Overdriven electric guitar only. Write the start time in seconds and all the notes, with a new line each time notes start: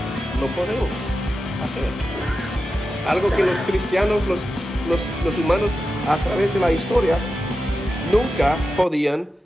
Already playing: F#4 F#5
0.16 E4 E5
0.55 C4 C5
2.01 B3 B4
2.19 C4 C5
2.57 D4 D5
2.73 D4 D5
3.09 C4 C5
3.45 A3 A4
4.93 E4 E5
5.12 F#4 F#5
5.48 A4 A5
5.67 A4 A5
6.04 G4 G5
6.23 F#4 F#5
6.61 G4 G5
6.96 A4 A5
7.17 A4 A5
7.53 G4 G5
7.89 D4 D5
8.07 E4 E5
8.44 F#4 F#5
8.62 F#4 F#5